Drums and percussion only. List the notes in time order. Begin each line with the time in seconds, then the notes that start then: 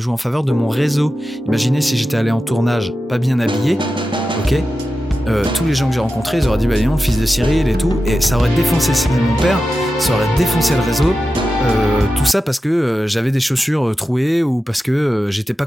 3.47 snare
3.79 snare
3.96 snare
4.12 snare
4.29 snare
4.45 kick, closed hi-hat
4.79 closed hi-hat
5.11 kick, closed hi-hat
5.44 snare, closed hi-hat
5.76 closed hi-hat
6.09 closed hi-hat
6.42 kick, closed hi-hat
6.75 closed hi-hat
7.08 kick, snare, closed hi-hat
7.42 snare
7.74 high tom
7.91 mid tom
8.07 mid tom
8.23 floor tom
8.40 kick, crash
8.73 closed hi-hat
9.06 kick, closed hi-hat
9.38 snare, closed hi-hat
9.72 closed hi-hat
10.03 closed hi-hat
10.36 kick, closed hi-hat
10.71 closed hi-hat
11.02 kick, closed hi-hat
11.35 snare, closed hi-hat
11.69 closed hi-hat
12.01 kick, closed hi-hat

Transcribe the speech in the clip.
joue en faveur de mon réseau. Imaginez si j'étais allé en tournage pas bien habillé, ok euh, tous les gens que j'ai rencontrés, ils auraient dit, bah non, le fils de Cyril et tout, et ça aurait défoncé mon père, ça aurait défoncé le réseau, euh, tout ça parce que euh, j'avais des chaussures trouées ou parce que j'étais pas